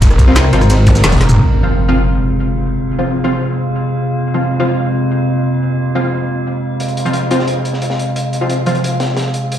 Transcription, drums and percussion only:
0.02 kick loud
0.02 closed hi-hat loud
0.02 closed hi-hat medium
0.02 ride bell medium
0.02 shaker medium
0.10 cross-stick medium
0.10 closed hi-hat soft
0.19 kick loud
0.19 closed hi-hat medium
0.19 shaker soft
0.36 snare loud
0.36 closed hi-hat loud
0.36 closed hi-hat medium
0.36 ride bell medium
0.36 shaker medium
0.44 cross-stick medium
0.53 closed hi-hat medium
0.61 cross-stick medium
0.61 closed hi-hat soft
0.61 shaker soft
0.70 snare loud
0.70 closed hi-hat loud
0.70 closed hi-hat medium
0.70 ride bell medium
0.70 shaker medium
0.87 kick loud
0.87 closed hi-hat medium
0.87 high tom medium
0.87 shaker soft
0.95 snare loud
0.95 closed hi-hat soft
0.95 closed hi-hat medium
0.95 shaker medium
1.03 snare loud
1.03 snare medium
1.03 closed hi-hat medium
1.03 closed hi-hat loud
1.03 mid tom medium
1.03 ride bell medium
1.03 shaker medium
1.08 snare medium
1.08 closed hi-hat medium
1.12 kick medium
1.12 snare medium
1.12 closed hi-hat medium
1.12 closed hi-hat soft
1.12 mid tom medium
1.12 shaker soft
1.15 snare medium
1.15 closed hi-hat medium
1.21 snare soft
1.21 closed hi-hat medium
1.29 mid tom medium
1.29 shaker medium
6.80 closed hi-hat medium
6.88 closed hi-hat soft
6.97 closed hi-hat medium
7.06 closed hi-hat soft
7.13 closed hi-hat medium
7.31 closed hi-hat medium
7.39 snare soft
7.48 closed hi-hat medium
7.65 closed hi-hat medium
7.73 snare soft
7.82 closed hi-hat medium
7.90 snare soft
7.99 closed hi-hat medium
8.16 closed hi-hat medium
8.33 closed hi-hat medium
8.50 closed hi-hat medium
8.66 closed hi-hat medium
8.75 closed hi-hat soft
8.84 closed hi-hat medium
9.00 snare loud
9.00 closed hi-hat medium
9.17 snare loud
9.17 closed hi-hat medium
9.34 closed hi-hat medium
9.52 closed hi-hat medium

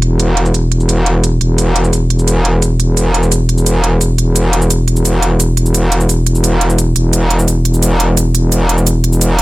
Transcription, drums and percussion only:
0.02 closed hi-hat medium
0.20 closed hi-hat medium
0.20 cabasa medium
0.37 closed hi-hat medium
0.46 cabasa soft
0.54 closed hi-hat medium
0.54 cabasa medium
0.72 closed hi-hat medium
0.80 cabasa soft
0.89 closed hi-hat medium
0.89 cabasa medium
1.06 closed hi-hat medium
1.24 closed hi-hat medium
1.24 cabasa soft
1.41 closed hi-hat medium
1.58 closed hi-hat medium
1.58 cabasa medium
1.76 closed hi-hat medium
1.84 cabasa soft
1.93 closed hi-hat medium
1.93 cabasa medium
2.10 closed hi-hat medium
2.19 cabasa soft
2.28 closed hi-hat medium
2.28 cabasa medium
2.45 closed hi-hat medium
2.62 closed hi-hat medium
2.62 cabasa medium
2.80 closed hi-hat medium
2.97 closed hi-hat medium
2.97 cabasa medium
3.14 closed hi-hat medium
3.23 cabasa soft
3.32 closed hi-hat medium
3.32 cabasa medium
3.49 closed hi-hat medium
3.58 cabasa soft
3.66 closed hi-hat medium
3.66 cabasa medium
3.84 closed hi-hat medium
4.01 closed hi-hat medium
4.01 cabasa medium
4.18 closed hi-hat medium
4.36 closed hi-hat medium
4.36 cabasa medium
4.53 closed hi-hat medium
4.62 cabasa soft
4.70 closed hi-hat medium
4.70 cabasa medium
4.88 closed hi-hat medium
4.96 cabasa soft
5.05 closed hi-hat medium
5.05 cabasa medium
5.22 closed hi-hat medium
5.40 closed hi-hat medium
5.40 cabasa medium
5.57 closed hi-hat medium
5.66 cabasa soft
5.75 closed hi-hat medium
5.75 cabasa medium
5.92 closed hi-hat medium
6.00 cabasa soft
6.09 closed hi-hat medium
6.09 cabasa medium
6.26 closed hi-hat medium
6.35 cabasa soft
6.44 closed hi-hat medium
6.44 cabasa medium
6.61 closed hi-hat medium
6.70 cabasa soft
6.78 closed hi-hat medium
6.78 cabasa medium
6.96 closed hi-hat medium
7.13 closed hi-hat medium
7.13 cabasa medium
7.30 closed hi-hat medium
7.39 cabasa soft
7.48 closed hi-hat medium
7.48 cabasa medium
7.65 closed hi-hat medium
7.74 cabasa soft
7.83 closed hi-hat medium
7.83 cabasa medium
8.00 closed hi-hat medium
8.17 closed hi-hat medium
8.17 cabasa medium
8.35 closed hi-hat medium
8.52 closed hi-hat medium
8.52 cabasa medium
8.69 closed hi-hat medium
8.78 cabasa soft
8.87 closed hi-hat medium
8.87 cabasa medium
9.04 closed hi-hat medium
9.13 cabasa soft
9.21 closed hi-hat medium
9.21 cabasa medium

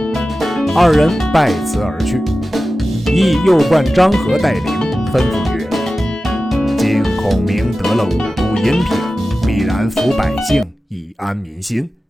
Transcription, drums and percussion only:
0.14 closed hi-hat medium
0.29 snare soft
0.40 snare loud
0.40 closed hi-hat loud
0.67 open hi-hat medium
0.81 kick medium
0.93 kick loud
0.93 closed hi-hat loud
1.08 snare soft
1.20 kick loud
1.20 closed hi-hat medium
1.47 snare loud
1.47 closed hi-hat medium
1.74 kick loud
1.74 closed hi-hat medium
2.00 kick medium
2.00 snare soft
2.00 closed hi-hat medium
2.26 kick loud
2.26 closed hi-hat medium
2.42 snare soft
2.53 snare loud
2.53 closed hi-hat medium
2.80 kick medium
2.80 open hi-hat medium
3.06 kick loud
3.06 closed hi-hat medium
3.21 snare soft
3.33 kick loud
3.33 closed hi-hat medium
3.47 closed hi-hat medium
3.59 snare loud
3.59 closed hi-hat medium
3.73 closed hi-hat medium
3.86 kick loud
3.86 closed hi-hat medium
4.12 kick loud
4.12 snare soft
4.12 closed hi-hat medium
4.39 closed hi-hat medium
4.54 snare soft
4.66 snare medium
4.92 mid tom medium
5.07 floor tom medium
5.18 kick loud
5.18 closed hi-hat medium
5.33 snare soft
5.45 kick loud
5.45 closed hi-hat medium
5.59 closed hi-hat medium
5.71 snare loud
5.71 closed hi-hat medium
5.86 closed hi-hat medium
5.98 kick medium
5.98 closed hi-hat medium
6.25 kick medium
6.25 snare soft
6.25 closed hi-hat medium
6.51 kick medium
6.51 closed hi-hat medium
6.66 snare soft
6.78 snare loud
6.78 closed hi-hat loud
7.05 kick medium
7.05 open hi-hat medium
7.31 kick loud
7.31 closed hi-hat loud
7.46 snare soft
7.58 kick loud
7.58 closed hi-hat medium
7.72 closed hi-hat medium
7.84 snare loud
7.84 closed hi-hat medium
7.98 closed hi-hat medium
8.11 kick medium
8.11 closed hi-hat medium
8.37 kick medium
8.37 snare soft
8.37 closed hi-hat medium
8.64 closed hi-hat medium
8.79 snare soft
8.91 snare loud
8.91 closed hi-hat loud
9.17 open hi-hat medium
9.31 kick medium
9.43 kick loud
9.43 closed hi-hat loud
9.58 snare soft
9.70 kick loud
9.70 closed hi-hat medium
9.96 snare loud
9.96 closed hi-hat medium
10.11 closed hi-hat medium
10.23 kick loud
10.23 closed hi-hat medium
10.49 kick medium
10.49 closed hi-hat medium

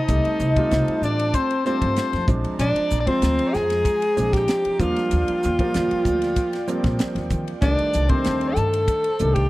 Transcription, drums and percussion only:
0.08 kick medium
0.08 hi-hat pedal medium
0.08 ride medium
0.25 ride medium
0.40 hi-hat pedal medium
0.56 kick medium
0.56 ride soft
0.71 snare medium
0.71 hi-hat pedal medium
0.71 ride medium
0.88 ride medium
1.03 hi-hat pedal medium
1.19 ride medium
1.34 kick medium
1.34 hi-hat pedal medium
1.34 ride medium
1.51 ride medium
1.66 hi-hat pedal medium
1.82 kick medium
1.82 ride medium
1.96 snare loud
1.96 hi-hat pedal medium
1.96 ride medium
2.13 snare soft
2.13 ride medium
2.28 kick medium
2.28 hi-hat pedal medium
2.44 ride medium
2.59 hi-hat pedal medium
2.59 ride medium
2.76 ride medium
2.90 hi-hat pedal medium
3.07 kick medium
3.07 ride medium
3.22 snare medium
3.22 hi-hat pedal medium
3.22 ride medium
3.39 ride medium
3.54 snare soft
3.54 hi-hat pedal medium
3.70 snare soft
3.70 ride medium
3.85 kick medium
3.85 hi-hat pedal medium
3.85 ride medium
4.02 ride medium
4.17 hi-hat pedal medium
4.33 kick medium
4.33 snare soft
4.33 ride medium
4.48 snare medium
4.48 hi-hat pedal medium
4.48 ride medium
4.65 ride medium
4.80 kick medium
4.80 hi-hat pedal medium
4.96 snare soft
4.96 ride medium
5.11 hi-hat pedal medium
5.11 ride medium
5.28 ride medium
5.43 hi-hat pedal medium
5.59 kick medium
5.59 ride medium
5.74 snare medium
5.74 hi-hat pedal medium
5.74 ride medium
5.91 ride medium
6.05 kick medium
6.05 hi-hat pedal medium
6.22 snare soft
6.22 ride medium
6.36 kick medium
6.36 hi-hat pedal medium
6.36 ride medium
6.53 snare soft
6.53 ride medium
6.68 hi-hat pedal medium
6.84 kick medium
6.84 snare soft
6.84 ride medium
6.99 snare loud
6.99 hi-hat pedal medium
6.99 ride medium
7.16 snare soft
7.16 ride medium
7.30 kick medium
7.30 hi-hat pedal medium
7.48 ride soft
7.62 kick loud
7.62 hi-hat pedal medium
7.62 ride medium
7.79 ride medium
7.93 hi-hat pedal medium
8.09 kick medium
8.09 ride medium
8.24 snare medium
8.24 hi-hat pedal medium
8.24 ride medium
8.41 ride medium
8.56 hi-hat pedal medium
8.73 ride medium
8.88 kick medium
8.88 hi-hat pedal medium
8.88 ride medium
9.04 ride medium
9.19 hi-hat pedal medium
9.36 kick medium
9.36 ride medium

